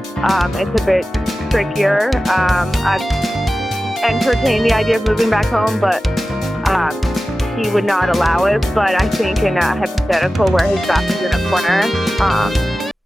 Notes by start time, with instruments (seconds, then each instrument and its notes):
Already playing: grand piano G#3 C4 D4 F4
0.04 muted clean electric guitar stroke, closed hi-hat
0.16 slap bass C2, grand piano G#3 C4 D4 F4, clean electric guitar D4
0.28 slap bass D#2, grand piano G3 A#3 C#4 F4, muted clean electric guitar stroke, snare, closed hi-hat
0.40 slap bass C#2, grand piano G3 A#3 C#4 F4, kick
0.53 slap bass C2, clean electric guitar C4, closed hi-hat
0.66 slap bass C#2, clean electric guitar A#3
0.77 slap bass D2, grand piano A3 C4 D#4 F#4, clean electric guitar D4, kick, closed hi-hat
0.90 muted clean electric guitar stroke
1.02 clean electric guitar D#4, closed hi-hat
1.14 slap bass D2, grand piano A3 C4 D#4 A4, kick
1.26 snare, closed hi-hat
1.39 slap bass D2, clean electric guitar F4
1.51 slap bass D3, grand piano A3 C4 D#4 F#4, muted clean electric guitar stroke, kick, closed hi-hat
1.64 clean electric guitar D#4
1.75 slap bass D3, closed hi-hat
1.88 clean electric guitar C4
2.00 muted clean electric guitar stroke, closed hi-hat
2.12 slap bass D2, grand piano A3 C4 D#4 F#4, clean electric guitar C4, kick
2.24 muted clean electric guitar stroke, snare, closed hi-hat
2.37 slap bass D#2, grand piano A3 C4 D#4 F#4
2.49 slap bass C2, clean electric guitar G#3, kick, open hi-hat
2.61 slap bass F#1, clean electric guitar A3
2.73 slap bass G1, clean electric guitar A#3, grand piano A#3 D4 F4 G4, lead electric guitar A#5, kick, closed hi-hat
2.86 muted clean electric guitar stroke
2.98 clean electric guitar C4, lead electric guitar F5, closed hi-hat
3.10 slap bass G1, grand piano A#3 D4 F4 G4, kick, snare
3.22 snare, closed hi-hat
3.35 slap bass G1, clean electric guitar D4
3.47 slap bass G2, grand piano A#3 D4 F4 G4, lead electric guitar G5, kick, closed hi-hat
3.59 clean electric guitar C4
3.71 slap bass G2, closed hi-hat
3.84 clean electric guitar A#3
3.96 lead electric guitar F5, muted clean electric guitar stroke, closed hi-hat
4.08 slap bass G1, grand piano A#3 D4 F4 G4, clean electric guitar D4
4.21 lead electric guitar F5, muted clean electric guitar stroke, snare, closed hi-hat
4.33 slap bass A#1, grand piano A#3 D4 F4 G4, kick
4.45 slap bass F#1, clean electric guitar C4, lead electric guitar D#5, closed hi-hat
4.57 slap bass G1, clean electric guitar A#3
4.69 slap bass G#1, clean electric guitar G#3, grand piano C4 D#4 F4 A#4, kick, closed hi-hat
4.83 muted clean electric guitar stroke
4.94 clean electric guitar C4, closed hi-hat
5.06 slap bass G#1, grand piano C4 D#4 F4 A#4, kick
5.17 snare, closed hi-hat
5.31 slap bass G#1, clean electric guitar D#4
5.43 slap bass G#2, grand piano C4 D#4 F4 A#4, muted clean electric guitar stroke, kick, closed hi-hat
5.56 clean electric guitar C4
5.67 slap bass G#2, closed hi-hat
5.81 clean electric guitar A#3
5.92 muted clean electric guitar stroke, closed hi-hat
6.05 slap bass G#1, grand piano C4 D#4 F4 A#4, clean electric guitar D#4, kick
6.17 muted clean electric guitar stroke, snare, closed hi-hat
6.29 slap bass C2, grand piano C4 D#4 F4 A#4
6.42 slap bass G#1, clean electric guitar C4, snare, closed hi-hat
6.54 slap bass A1, clean electric guitar A#3
6.66 slap bass A#1, clean electric guitar A#3, grand piano C4 D4 F4 G#4, kick, closed hi-hat
6.79 muted clean electric guitar stroke
6.91 clean electric guitar C4, closed hi-hat
7.03 slap bass A#1, grand piano C4 D4 F4 G#4, kick, snare
7.15 snare, closed hi-hat
7.28 slap bass A#1, clean electric guitar D4
7.40 slap bass A#2, grand piano C4 D4 F4 G#4, muted clean electric guitar stroke, kick, closed hi-hat
7.52 clean electric guitar C4
7.64 slap bass A#2, closed hi-hat
7.77 clean electric guitar A#3
7.89 muted clean electric guitar stroke, closed hi-hat
8.01 slap bass A#1, grand piano C4 D4 F4 G#4, clean electric guitar D4
8.13 slap bass D#2, grand piano A#3 C#4 F4 G4, muted clean electric guitar stroke, snare, closed hi-hat
8.26 slap bass C#2, grand piano A#3 C#4 F4 G4, kick
8.38 slap bass C2, clean electric guitar C4, closed hi-hat
8.50 slap bass C#2, clean electric guitar A#3
8.62 slap bass D2, grand piano A3 C4 D#4 F#4, clean electric guitar D4, kick, closed hi-hat
8.75 muted clean electric guitar stroke
8.87 clean electric guitar C4, closed hi-hat
8.99 slap bass D2, grand piano A3 C4 D#4 F#4, kick, snare
9.12 snare, closed hi-hat
9.24 slap bass D2, clean electric guitar D4
9.36 slap bass D3, grand piano A3 C4 D#4 F#4, muted clean electric guitar stroke, kick, closed hi-hat
9.49 clean electric guitar C4
9.61 slap bass D2, closed hi-hat
9.73 clean electric guitar A3
9.85 grand piano F#4 D5, muted clean electric guitar stroke, closed hi-hat
9.98 clean electric guitar D4, kick
10.10 grand piano F#4 D#5, muted clean electric guitar stroke, snare
10.22 slap bass F#2, high tom
10.35 slap bass D#2, clean electric guitar C4, grand piano D#4 C5, mid tom
10.46 slap bass E2, clean electric guitar A3, floor tom
10.58 slap bass F2, analog synth pad F3 G#3 D#4 G4, grand piano G#3 C4 D#4 G4, clean electric guitar F4, kick, crash
10.71 muted clean electric guitar stroke
10.77 lead electric guitar F5
10.83 clean electric guitar D#4, lead electric guitar D#5, closed hi-hat
10.96 slap bass F3, kick, snare
11.08 grand piano G#3 C4 D#4 G4, muted clean electric guitar stroke, snare, closed hi-hat
11.20 clean electric guitar C4
11.32 slap bass F2, clean electric guitar A#3, lead electric guitar C5, kick, open hi-hat
11.45 horn section G#3 G4 C5, grand piano G#3 C4 D#4 G4
11.56 clean electric guitar G#3, horn section G#3 G4 C5, muted slap bass stroke, closed hi-hat
11.68 slap bass F3
11.81 grand piano G#3 C4 D#4 G4, lead electric guitar A#4, muted clean electric guitar stroke, closed hi-hat
11.93 slap bass F2, horn section G#3 G4 C5, clean electric guitar A#3
12.06 clean electric guitar C4, snare, closed hi-hat
12.18 slap bass F2, grand piano G#3 C4 D#4 G#4, muted clean electric guitar stroke, kick
12.30 slap bass G#1, lead electric guitar C5, open hi-hat
12.42 slap bass A1, clean electric guitar G#3
12.54 slap bass A#1, grand piano G#3 C4 D4 G4, analog synth pad G#3 A#3 D4, clean electric guitar A#3, kick, closed hi-hat
12.67 muted clean electric guitar stroke
12.79 clean electric guitar D4, lead electric guitar D5, closed hi-hat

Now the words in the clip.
um, it's a bit trickier. Um, I've entertained the idea of moving back home, but um, he would not allow it. But I think in a hypothetical where his back was in a corner, um,